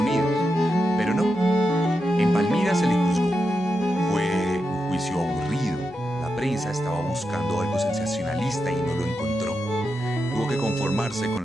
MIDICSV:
0, 0, Header, 1, 5, 480
1, 0, Start_track
1, 0, Tempo, 650054
1, 1491, Time_signature, 4, 2, 24, 8
1, 8399, End_track
2, 0, Start_track
2, 0, Title_t, "Violin"
2, 0, Program_c, 0, 40
2, 0, Note_on_c, 0, 81, 88
2, 984, Note_off_c, 0, 81, 0
2, 1016, Note_on_c, 0, 78, 79
2, 1483, Note_off_c, 0, 78, 0
2, 1492, Note_on_c, 0, 80, 86
2, 3392, Note_off_c, 0, 80, 0
2, 3422, Note_on_c, 0, 81, 62
2, 3901, Note_on_c, 0, 78, 64
2, 3912, Note_off_c, 0, 81, 0
2, 4379, Note_off_c, 0, 78, 0
2, 4383, Note_on_c, 0, 80, 62
2, 4863, Note_on_c, 0, 81, 66
2, 4874, Note_off_c, 0, 80, 0
2, 5340, Note_off_c, 0, 81, 0
2, 5344, Note_on_c, 0, 80, 69
2, 5826, Note_on_c, 0, 78, 60
2, 5837, Note_off_c, 0, 80, 0
2, 5944, Note_off_c, 0, 78, 0
2, 5949, Note_on_c, 0, 80, 56
2, 5996, Note_off_c, 0, 80, 0
2, 6071, Note_on_c, 0, 78, 67
2, 6190, Note_on_c, 0, 80, 64
2, 6202, Note_off_c, 0, 78, 0
2, 6311, Note_on_c, 0, 81, 68
2, 6322, Note_off_c, 0, 80, 0
2, 6543, Note_off_c, 0, 81, 0
2, 6547, Note_on_c, 0, 83, 66
2, 6786, Note_on_c, 0, 85, 72
2, 6797, Note_off_c, 0, 83, 0
2, 7260, Note_off_c, 0, 85, 0
2, 7265, Note_on_c, 0, 83, 75
2, 7744, Note_on_c, 0, 88, 74
2, 7755, Note_off_c, 0, 83, 0
2, 8215, Note_off_c, 0, 88, 0
2, 8219, Note_on_c, 0, 85, 73
2, 8399, Note_off_c, 0, 85, 0
2, 8399, End_track
3, 0, Start_track
3, 0, Title_t, "Violin"
3, 0, Program_c, 1, 40
3, 57, Note_on_c, 1, 69, 87
3, 408, Note_off_c, 1, 69, 0
3, 413, Note_on_c, 1, 68, 85
3, 526, Note_off_c, 1, 68, 0
3, 530, Note_on_c, 1, 66, 86
3, 883, Note_off_c, 1, 66, 0
3, 889, Note_on_c, 1, 68, 80
3, 1004, Note_off_c, 1, 68, 0
3, 1009, Note_on_c, 1, 69, 86
3, 1366, Note_on_c, 1, 66, 83
3, 1377, Note_off_c, 1, 69, 0
3, 1480, Note_off_c, 1, 66, 0
3, 1484, Note_on_c, 1, 68, 93
3, 1849, Note_on_c, 1, 71, 84
3, 1860, Note_off_c, 1, 68, 0
3, 1970, Note_on_c, 1, 69, 76
3, 1982, Note_off_c, 1, 71, 0
3, 2328, Note_off_c, 1, 69, 0
3, 2332, Note_on_c, 1, 68, 78
3, 2453, Note_on_c, 1, 66, 74
3, 2464, Note_off_c, 1, 68, 0
3, 2807, Note_off_c, 1, 66, 0
3, 2811, Note_on_c, 1, 68, 70
3, 2926, Note_off_c, 1, 68, 0
3, 2930, Note_on_c, 1, 69, 76
3, 3409, Note_off_c, 1, 69, 0
3, 3419, Note_on_c, 1, 66, 68
3, 4381, Note_on_c, 1, 71, 58
3, 4392, Note_off_c, 1, 66, 0
3, 4616, Note_off_c, 1, 71, 0
3, 4620, Note_on_c, 1, 69, 56
3, 4739, Note_on_c, 1, 68, 54
3, 4750, Note_off_c, 1, 69, 0
3, 4856, Note_off_c, 1, 68, 0
3, 4860, Note_on_c, 1, 66, 58
3, 4976, Note_off_c, 1, 66, 0
3, 4981, Note_on_c, 1, 69, 55
3, 5102, Note_on_c, 1, 71, 63
3, 5113, Note_off_c, 1, 69, 0
3, 5218, Note_off_c, 1, 71, 0
3, 5223, Note_on_c, 1, 73, 61
3, 5342, Note_off_c, 1, 73, 0
3, 5346, Note_on_c, 1, 71, 77
3, 5704, Note_on_c, 1, 74, 73
3, 5716, Note_off_c, 1, 71, 0
3, 5824, Note_on_c, 1, 73, 72
3, 5835, Note_off_c, 1, 74, 0
3, 6189, Note_on_c, 1, 71, 70
3, 6200, Note_off_c, 1, 73, 0
3, 6307, Note_off_c, 1, 71, 0
3, 6311, Note_on_c, 1, 69, 70
3, 6659, Note_off_c, 1, 69, 0
3, 6668, Note_on_c, 1, 71, 67
3, 6789, Note_on_c, 1, 73, 78
3, 6800, Note_off_c, 1, 71, 0
3, 7145, Note_off_c, 1, 73, 0
3, 7150, Note_on_c, 1, 69, 77
3, 7263, Note_off_c, 1, 69, 0
3, 7268, Note_on_c, 1, 68, 68
3, 7314, Note_off_c, 1, 68, 0
3, 7388, Note_on_c, 1, 66, 70
3, 7507, Note_on_c, 1, 64, 62
3, 7518, Note_off_c, 1, 66, 0
3, 7624, Note_off_c, 1, 64, 0
3, 7628, Note_on_c, 1, 66, 66
3, 7740, Note_off_c, 1, 66, 0
3, 7744, Note_on_c, 1, 68, 62
3, 7791, Note_off_c, 1, 68, 0
3, 7863, Note_on_c, 1, 69, 64
3, 7910, Note_off_c, 1, 69, 0
3, 7985, Note_on_c, 1, 71, 65
3, 8032, Note_off_c, 1, 71, 0
3, 8104, Note_on_c, 1, 68, 64
3, 8151, Note_off_c, 1, 68, 0
3, 8221, Note_on_c, 1, 69, 64
3, 8399, Note_off_c, 1, 69, 0
3, 8399, End_track
4, 0, Start_track
4, 0, Title_t, "Viola"
4, 0, Program_c, 2, 41
4, 56, Note_on_c, 2, 64, 75
4, 171, Note_off_c, 2, 64, 0
4, 176, Note_on_c, 2, 62, 69
4, 290, Note_off_c, 2, 62, 0
4, 294, Note_on_c, 2, 61, 71
4, 342, Note_off_c, 2, 61, 0
4, 415, Note_on_c, 2, 59, 70
4, 531, Note_off_c, 2, 59, 0
4, 535, Note_on_c, 2, 57, 74
4, 769, Note_off_c, 2, 57, 0
4, 773, Note_on_c, 2, 61, 71
4, 821, Note_off_c, 2, 61, 0
4, 892, Note_on_c, 2, 59, 68
4, 1009, Note_off_c, 2, 59, 0
4, 1013, Note_on_c, 2, 57, 73
4, 1248, Note_on_c, 2, 61, 68
4, 1259, Note_off_c, 2, 57, 0
4, 1368, Note_on_c, 2, 62, 62
4, 1379, Note_off_c, 2, 61, 0
4, 1485, Note_off_c, 2, 62, 0
4, 1490, Note_on_c, 2, 61, 68
4, 1538, Note_off_c, 2, 61, 0
4, 1610, Note_on_c, 2, 59, 65
4, 1724, Note_off_c, 2, 59, 0
4, 1728, Note_on_c, 2, 61, 70
4, 1777, Note_off_c, 2, 61, 0
4, 1849, Note_on_c, 2, 62, 63
4, 1898, Note_off_c, 2, 62, 0
4, 1972, Note_on_c, 2, 65, 68
4, 2088, Note_off_c, 2, 65, 0
4, 2092, Note_on_c, 2, 62, 64
4, 2215, Note_on_c, 2, 61, 65
4, 2226, Note_off_c, 2, 62, 0
4, 2330, Note_off_c, 2, 61, 0
4, 2334, Note_on_c, 2, 59, 62
4, 2382, Note_off_c, 2, 59, 0
4, 2451, Note_on_c, 2, 57, 67
4, 2573, Note_on_c, 2, 56, 61
4, 2584, Note_off_c, 2, 57, 0
4, 2689, Note_off_c, 2, 56, 0
4, 2694, Note_on_c, 2, 57, 60
4, 2812, Note_on_c, 2, 59, 57
4, 2823, Note_off_c, 2, 57, 0
4, 2930, Note_on_c, 2, 61, 61
4, 2941, Note_off_c, 2, 59, 0
4, 3048, Note_off_c, 2, 61, 0
4, 3052, Note_on_c, 2, 62, 58
4, 3102, Note_off_c, 2, 62, 0
4, 3178, Note_on_c, 2, 64, 62
4, 3292, Note_off_c, 2, 64, 0
4, 3297, Note_on_c, 2, 66, 53
4, 3417, Note_off_c, 2, 66, 0
4, 8399, End_track
5, 0, Start_track
5, 0, Title_t, "Cello"
5, 0, Program_c, 3, 42
5, 56, Note_on_c, 3, 49, 77
5, 291, Note_off_c, 3, 49, 0
5, 297, Note_on_c, 3, 52, 75
5, 535, Note_on_c, 3, 54, 74
5, 546, Note_off_c, 3, 52, 0
5, 771, Note_off_c, 3, 54, 0
5, 775, Note_on_c, 3, 56, 78
5, 1009, Note_off_c, 3, 56, 0
5, 1012, Note_on_c, 3, 54, 76
5, 1246, Note_off_c, 3, 54, 0
5, 1250, Note_on_c, 3, 52, 68
5, 1485, Note_off_c, 3, 52, 0
5, 1490, Note_on_c, 3, 53, 76
5, 1730, Note_on_c, 3, 56, 69
5, 1741, Note_off_c, 3, 53, 0
5, 1970, Note_on_c, 3, 53, 68
5, 1981, Note_off_c, 3, 56, 0
5, 2447, Note_off_c, 3, 53, 0
5, 2451, Note_on_c, 3, 54, 66
5, 2934, Note_on_c, 3, 52, 65
5, 2945, Note_off_c, 3, 54, 0
5, 3174, Note_off_c, 3, 52, 0
5, 3178, Note_on_c, 3, 54, 62
5, 3417, Note_off_c, 3, 54, 0
5, 3420, Note_on_c, 3, 49, 69
5, 3783, Note_on_c, 3, 52, 60
5, 3794, Note_off_c, 3, 49, 0
5, 3902, Note_on_c, 3, 50, 68
5, 3913, Note_off_c, 3, 52, 0
5, 4260, Note_off_c, 3, 50, 0
5, 4264, Note_on_c, 3, 49, 59
5, 4312, Note_off_c, 3, 49, 0
5, 4383, Note_on_c, 3, 47, 67
5, 4736, Note_off_c, 3, 47, 0
5, 4744, Note_on_c, 3, 49, 65
5, 4864, Note_on_c, 3, 50, 72
5, 4875, Note_off_c, 3, 49, 0
5, 5224, Note_on_c, 3, 47, 69
5, 5235, Note_off_c, 3, 50, 0
5, 5341, Note_off_c, 3, 47, 0
5, 5346, Note_on_c, 3, 44, 64
5, 5817, Note_off_c, 3, 44, 0
5, 5827, Note_on_c, 3, 45, 60
5, 6062, Note_off_c, 3, 45, 0
5, 6067, Note_on_c, 3, 47, 64
5, 6305, Note_on_c, 3, 49, 69
5, 6316, Note_off_c, 3, 47, 0
5, 6546, Note_on_c, 3, 47, 62
5, 6557, Note_off_c, 3, 49, 0
5, 6780, Note_off_c, 3, 47, 0
5, 6784, Note_on_c, 3, 45, 64
5, 7018, Note_off_c, 3, 45, 0
5, 7024, Note_on_c, 3, 44, 66
5, 7262, Note_on_c, 3, 47, 79
5, 7273, Note_off_c, 3, 44, 0
5, 7622, Note_on_c, 3, 50, 74
5, 7633, Note_off_c, 3, 47, 0
5, 7739, Note_on_c, 3, 49, 76
5, 7750, Note_off_c, 3, 50, 0
5, 8097, Note_on_c, 3, 47, 74
5, 8108, Note_off_c, 3, 49, 0
5, 8214, Note_off_c, 3, 47, 0
5, 8218, Note_on_c, 3, 45, 77
5, 8399, Note_off_c, 3, 45, 0
5, 8399, End_track
0, 0, End_of_file